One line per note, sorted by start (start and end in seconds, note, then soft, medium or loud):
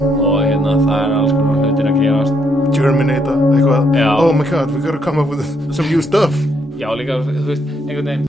0.00 4.36 D3 medium
0.00 4.36 C#4 medium
0.00 4.36 F#4 medium
0.00 4.36 A4 medium
4.37 8.27 D3 medium
4.37 8.27 A3 medium
5.16 8.27 C#4 medium
5.36 8.27 F#4 medium
7.45 8.27 A4 medium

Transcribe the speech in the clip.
og hérna það er alls konar hlutir að gerast. Germinata, eitthvað. Já. oh my god, we gotta come up with some new stuff. Já, líka, þú veist, einhvern veginn,